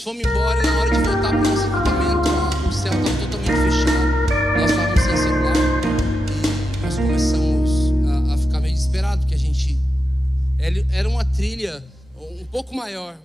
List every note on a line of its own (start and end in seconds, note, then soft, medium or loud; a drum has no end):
0.24 1.01 C2 medium
0.24 0.61 A#4 medium
0.24 kick soft
0.24 ride medium
0.60 0.65 A4 medium
0.60 snare medium
0.60 hi-hat pedal soft
0.60 ride medium
0.67 1.07 A#4 medium
0.91 1.04 A#3 medium
0.91 1.04 D#4 soft
0.91 1.04 F4 medium
1.04 1.81 G1 medium
1.04 1.68 G4 medium
1.04 kick soft
1.04 ride soft
1.31 1.44 A#3 soft
1.31 1.45 D#4 medium
1.31 1.45 F4 medium
1.45 snare medium
1.45 hi-hat pedal soft
1.45 ride medium
1.74 2.49 F4 medium
1.85 2.62 D2 medium
1.85 2.47 D3 soft
1.85 2.47 G#3 medium
1.85 2.47 C4 medium
1.85 2.47 F4 medium
1.85 kick soft
1.85 ride soft
2.26 snare medium
2.26 hi-hat pedal medium
2.26 ride medium
2.52 ride medium
2.66 3.03 G2 medium
2.66 kick soft
2.91 3.05 F3 soft
2.91 3.05 B3 medium
2.91 3.05 D#4 medium
2.91 ride soft
3.06 3.45 B1 medium
3.06 snare medium
3.06 hi-hat pedal soft
3.06 ride medium
3.32 ride soft
3.46 4.24 C2 medium
3.46 4.09 F3 soft
3.46 4.09 A#3 medium
3.46 4.09 D#4 medium
3.46 3.86 A#4 medium
3.46 kick soft
3.46 ride medium
3.87 4.26 A#4 medium
3.87 snare medium
3.87 hi-hat pedal medium
3.87 ride medium
4.28 4.92 G1 medium
4.28 4.94 D5 loud
4.28 kick soft
4.28 ride soft
4.55 4.69 F3 medium
4.55 4.69 A#3 medium
4.55 4.69 D#4 medium
4.69 snare medium
4.69 hi-hat pedal soft
4.69 ride medium
4.96 5.11 A#1 medium
4.96 5.79 C5 medium
4.96 kick medium
4.96 ride medium
5.12 5.79 C2 medium
5.12 5.77 F3 soft
5.12 5.78 A#3 medium
5.12 5.78 D#4 medium
5.55 snare medium
5.55 hi-hat pedal medium
5.55 ride medium
5.83 5.98 B1 medium
5.83 5.98 F3 medium
5.83 5.98 A#3 medium
5.83 5.98 D#4 medium
5.83 ride soft
5.99 6.87 G1 medium
5.99 kick soft
5.99 ride soft
6.28 ride soft
6.44 snare medium
6.44 hi-hat pedal medium
6.44 ride medium
6.74 ride soft
6.84 11.79 F3 medium
6.91 11.47 C2 medium
6.98 11.93 A#3 medium
7.09 12.04 D#4 medium